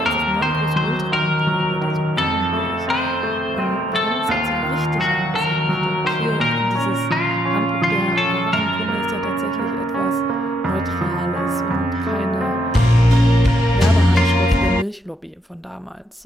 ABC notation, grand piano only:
X:1
M:6/8
L:1/8
Q:3/8=57
K:Bbm
V:1 name="Grand piano"
E,, E, G, E, G, E, | F,, =A, C A, C A, | E,, E, G, E, G, E, | B,, D F, D F, D |
G,, B, D B, D B, | F,, F, D F,, =A, C | B, B, B, B, B, B, |]